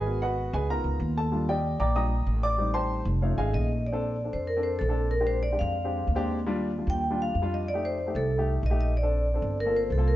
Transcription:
<<
  \new Staff \with { instrumentName = "Vibraphone" } { \time 4/4 \key f \mixolydian \tempo 4 = 188 r1 | r1 | r2. ees''4 | \key bes \major d''4. c''8 bes'8 c''8 a'4 |
bes'8 c''8 d''8 f''2 r8 | r4. g''4 f''4 ees''8 | d''8 c''4 a'4 r8 ees''8 ees''8 | d''2 bes'8 c''8 a'8 bes'8 | }
  \new Staff \with { instrumentName = "Upright piano" } { \time 4/4 \key f \mixolydian << { <aes' b' ees'' aes''>8 <ges' ces'' ees'' ges''>4 <aes' ces'' ees'' aes''>8 <bes' bes''>4. <a' a''>8~ | <a' a''>8 <g' d'' ees'' g''>4 <d'' g'' bes'' d'''>8 <ees'' g'' bes'' ees'''>4. <d'' d'''>8~ | <d'' d'''>8 <c'' g'' a'' c'''>4 r8 <f' a' cis'' f''>8 <gis' ees'' f'' gis''>4 r8 | \key bes \major r16 <c' d' a'>8. r16 <c' d' a'>8. r16 <c' d' a'>8. r16 <c' d' a'>8. |
r16 <aes c' d' g'>8. r16 <aes c' d' g'>8. r16 <aes c' d' g'>8. r16 <aes c' d' g'>8. | r16 <g d' f'>8. r16 <g d' f'>8. r16 <g d' f'>8. r16 <g d' f'>8. | r16 <a ees' g'>8. r16 <a ees' g'>8. r16 <a ees' g'>8. r16 <a ees' g'>8. | r16 <c' d' a'>8. r16 <c' d' a'>8. r16 <bes c' f' a'>8. r16 <bes c' f' a'>8. | } \\ { <ces' ges' bes'>4. r8 <b dis' eis'>2 | <g d' f'>8 r4. <g d' f'>8 r4. | <g c' ees'>2 <a cis' ees'>2 | r1 |
r1 | r1 | r1 | r1 | } >> }
  \new Staff \with { instrumentName = "Upright bass" } { \clef bass \time 4/4 \key f \mixolydian aes,,4. cis,4 cis,8 dis,4~ | dis,4. bes,,4. a,,4~ | a,,4. f,,4 gis,,8 bes,,4~ | \key bes \major bes,,4. f,4. bes,,4~ |
bes,,4. f,4. ees,4~ | ees,4. ees,4. f,4~ | f,4. c,4. bes,,4~ | bes,,4. g,,4. c,4 | }
>>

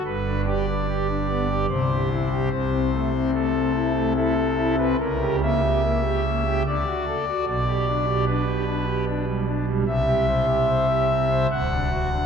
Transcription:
<<
  \new Staff \with { instrumentName = "Pipe organ" } { \time 3/4 \key g \major \tempo 4 = 74 << { b'8 d''4. c''4 | c''4 a'4 a'8. b'16 | ais'8 e''4. d''4 | d''4 b'4 r4 |
e''2 fis''4 | } \\ { g,16 d'16 g'16 d'16 g'16 d'16 b16 g'16 c16 g'16 e'16 g'16 | c16 c'16 a16 c'16 a16 c'16 e'16 a16 e'16 c'16 e'16 c'16 | cis16 g'16 ais16 g'16 ais16 g'16 ais16 g'16 d16 fis'16 a'16 fis'16 | b,16 g'16 d'16 g'16 d'16 g'16 d'16 g'16 d'16 g16 d'16 g16 |
c16 g'16 c''16 g'16 c''16 g'16 c'16 c''16 d,16 d'16 fis'16 d'16 | } >> }
  \new Staff \with { instrumentName = "Pipe organ" } { \clef bass \time 3/4 \key g \major g,,2 c,4 | c,2. | cis,2 d,16 r8. | b,,2. |
c,2 d,,4 | }
>>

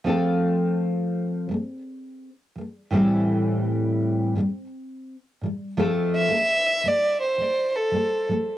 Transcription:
<<
  \new Staff \with { instrumentName = "Violin" } { \time 4/4 \key f \major \tempo 4 = 84 r1 | r1 | r8 e''4 d''8 c''8. a'8. r8 | }
  \new Staff \with { instrumentName = "Nylon-string guitar" } { \clef bass \time 4/4 \key f \major <f a c' f' a'>2 <f a>8 r4 <f a>8 | <a, e g c' e' a'>2 <a, e g>8 r4 <a, e g>8 | <f a c' f' a'>8. <f a>8 r16 <f a>8 r16 <f a>8 r16 <f a>8 <f a>8 | }
>>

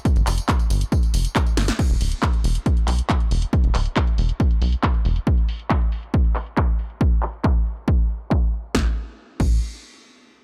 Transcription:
<<
  \new Staff \with { instrumentName = "Analog synth bass" } { \clef bass \time 4/4 \key e \phrygian \tempo 4 = 138 r16 g,,16 f,,16 r8. g,,16 r8. f,,16 r8. g,,16 r16 | r16 e,,16 d,,16 r8. e,,16 r8. b,,16 r8. e,,16 r16 | r16 e,,16 d,,16 r8. e,,16 r8. b,,16 r8. e,,16 r16 | r1 |
r1 | a,,16 r4 r16 a,,8 r2 | }
  \new DrumStaff \with { instrumentName = "Drums" } \drummode { \time 4/4 <hh bd tamb>16 <hh tamb>16 <hc hho tamb>16 <hh tamb>16 <hc hh bd tamb>16 <hh tamb>16 <hho tamb>16 <hh tamb>16 <hh bd tamb>16 <hh tamb>16 <hho tamb>16 <hh tamb>16 <hc hh bd tamb>16 <hh tamb>16 <hho sn tamb>16 <hh sn tamb>16 | <cymc hh bd>16 hh16 hho16 hh16 <hc hh bd>16 hh16 hho16 hh16 <hh bd>16 hh16 <hc hho>16 hh16 <hc hh bd>16 hh16 hho16 hh16 | <hh bd>16 hh16 <hc hho>16 hh16 <hc hh bd>16 hh16 hho16 hh16 <hh bd>16 hh16 hho16 hh16 <hc hh bd>16 hh16 hho16 hh16 | <hh bd>16 hh16 hho16 hh16 <hc hh bd>16 hh16 hho16 hh16 bd16 hh16 <hc hho>16 hh16 <hc bd>16 hh16 hho16 hh16 |
bd8 <hc hho>16 hh16 <hc bd>8 hho16 hh16 bd8 hho16 hh16 <hc bd>8 hho16 hh16 | <bd sn>4 r8 <cymc bd>8 r4 r4 | }
>>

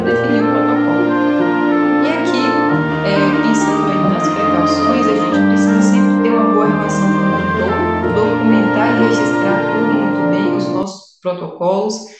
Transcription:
<<
  \new Staff \with { instrumentName = "Oboe" } { \time 4/4 \key bes \major \tempo 4 = 88 g'8 a'8 bes'8 c''8 bes'8 a'8 bes'8 a'8 | bes'8. c''16 bes'8 ees''2~ ees''8 | g'8 bes'8 c''8 d''8 c''4. a'8 | bes'2.~ bes'8 r8 | }
  \new Staff \with { instrumentName = "Violin section" } { \time 4/4 \key bes \major <d' f'>1 | <ees' g'>2 <c' f'>2 | <bes d'>2 <c' g'>2 | <d' f'>2.~ <d' f'>8 r8 | }
  \new Staff \with { instrumentName = "Grand piano" } { \time 4/4 \key bes \major \tuplet 3/2 { bes,8 d'8 c'8 d'8 f'8 d'8 f8 d'8 c'8 d'8 f'8 d'8 } | \tuplet 3/2 { ees,8 ees'8 d'8 ees'8 g'8 ees'8 f,8 ees'8 d'8 ees'8 c''8 ees'8 } | \tuplet 3/2 { g,8 d'8 c'8 d'8 bes'8 d'8 ees,8 g8 <ees' g'>8 f,8 a8 <ees' f'>8 } | \tuplet 3/2 { bes,8 d'8 c'8 d'8 f'8 d'8 f8 d'8 c'8 d'8 f'8 d'8 } | }
  \new Staff \with { instrumentName = "Viola section" } { \clef bass \time 4/4 \key bes \major << { bes1~ | bes2 a2 | g2. a4 | bes2.~ bes8 r8 | } \\ { f1 | ees1 | d2 ees2 | d2.~ d8 r8 | } >> }
  \new Staff \with { instrumentName = "Cello section" } { \clef bass \time 4/4 \key bes \major bes,1 | ees,2 f,2 | g,2 ees,4 f,4 | bes,4 bes,8 c8 d8 ees8 d8 c8 | }
>>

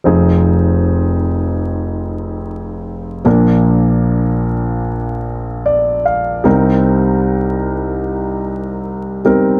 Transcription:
<<
  \new Staff \with { instrumentName = "Grand piano" } { \time 4/4 \key f \dorian \tempo 4 = 75 << { r1 | r2. d''8 f''8 | r1 | } \\ { <f c' ees' aes'>1 | <f bes d' bes'>1 | <g c' ees' bes'>2.~ <g c' ees' bes'>8 <g c' ees' bes'>8 | } >> }
  \new Staff \with { instrumentName = "Grand piano" } { \clef bass \time 4/4 \key f \dorian <f,, f,>1 | <bes,, bes,>1 | <c, c>1 | }
>>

